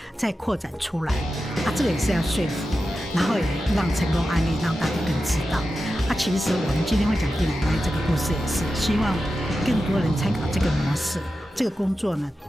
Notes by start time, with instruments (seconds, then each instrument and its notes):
1.09 fingered electric bass D1, distorted electric guitar D2, transistor combo organ D4 F#4 A4 D5, kick, closed hi-hat
1.33 distorted electric guitar A2, closed hi-hat
1.55 fingered electric bass D2, distorted electric guitar D3, snare, closed hi-hat
1.80 distorted electric guitar A3, closed hi-hat
2.02 fingered electric bass A1, distorted electric guitar A2, kick, closed hi-hat
2.25 distorted electric guitar D3, kick, closed hi-hat
2.49 distorted electric guitar A3, closed hi-hat
2.72 fingered electric bass G1, distorted electric guitar G2, transistor combo organ G4 A#4, kick, closed hi-hat
2.96 distorted electric guitar G3, closed hi-hat
3.19 fingered electric bass G2, distorted electric guitar A#3, snare, closed hi-hat
3.43 distorted electric guitar D4, kick, closed hi-hat
3.66 fingered electric bass D2, distorted electric guitar G3, kick, closed hi-hat
3.90 distorted electric guitar A#3, kick, closed hi-hat
4.13 distorted electric guitar D4, kick, closed hi-hat
4.35 fingered electric bass D1, distorted electric guitar D2, transistor combo organ F#4 A4 D5, kick, closed hi-hat
4.59 distorted electric guitar A2, closed hi-hat
4.83 fingered electric bass D2, distorted electric guitar D3, snare, closed hi-hat
5.07 distorted electric guitar A3, closed hi-hat
5.29 fingered electric bass A1, distorted electric guitar A2, kick, snare, closed hi-hat
5.53 distorted electric guitar D3, kick, closed hi-hat
5.76 distorted electric guitar A3, closed hi-hat
5.98 fingered electric bass G1, distorted electric guitar G2, transistor combo organ G4 A#4, kick, closed hi-hat
6.22 distorted electric guitar G3, closed hi-hat
6.45 fingered electric bass G2, distorted electric guitar A#3, snare, closed hi-hat
6.69 distorted electric guitar D4, kick, closed hi-hat
6.92 fingered electric bass D2, distorted electric guitar G3, kick, closed hi-hat
7.15 distorted electric guitar A#3, kick, closed hi-hat
7.39 distorted electric guitar D4, kick, closed hi-hat
7.60 fingered electric bass D1, distorted electric guitar D2 A2, transistor combo organ D4 F#4 A4 D5, kick, crash
7.64 distorted electric guitar D3
7.86 kick, crash
7.98 crash
8.09 kick, crash
8.20 crash
8.32 kick, crash
8.44 crash
8.55 kick, crash
8.67 crash
8.79 kick, crash
8.90 crash
9.02 kick, crash
9.14 crash
9.25 kick, crash
9.37 crash
9.50 snare
9.61 snare
9.71 high tom
9.83 high tom
9.95 mid tom
10.06 mid tom
10.18 mid tom
10.30 mid tom
10.41 floor tom
10.53 floor tom
10.60 fingered electric bass D1, distorted electric guitar D2 A2 D3, transistor combo organ D4 F#4 A4 D5, kick, snare, crash